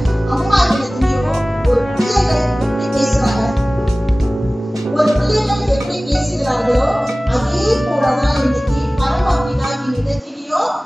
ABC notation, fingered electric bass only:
X:1
M:4/4
L:1/16
Q:"Swing 16ths" 1/4=94
K:Bm
V:1 name="Fingered electric bass" clef=bass
A,,,4 z2 G,,,6 z A,,, ^A,,,2- | ^A,,, z2 B,,,3 B,,,2 =A,,,2 z B,,, z4 | B,,,4 z2 A,,,6 z B,,, =C,,2- | =C,, z2 ^C,,3 C,,2 B,,,2 z C,, z2 ^G,,,2 |]